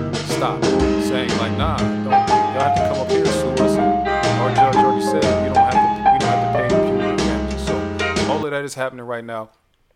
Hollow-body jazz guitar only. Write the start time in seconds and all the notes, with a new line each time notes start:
Already playing: C3 A#3 D#4 E4
0.29 C3 A#3 D#4 E4
0.80 F3 G#3 D#4 G4
1.29 F3 G#3 D#4 G4
1.78 F3 G#3 D#4 G4
2.27 F3 G#3 D#4 G4
2.77 F3 G#3 D#4 G4
3.26 F3 G#3 D#4 G4
3.74 F3 G#3 D#4 G4
4.24 F3 G#3 D#4 G4
4.73 F3 G#3 D#4 G4
5.22 F3 G#3 D#4 G4
5.71 F3 G#3 D#4 G4
6.19 F3 G#3 D#4 G4
6.68 F3 G#3 D#4 G4
7.18 F3 G#3 D#4 G4
7.67 F3 G#3 D#4 G4
8.17 F3 G#3 D#4 G4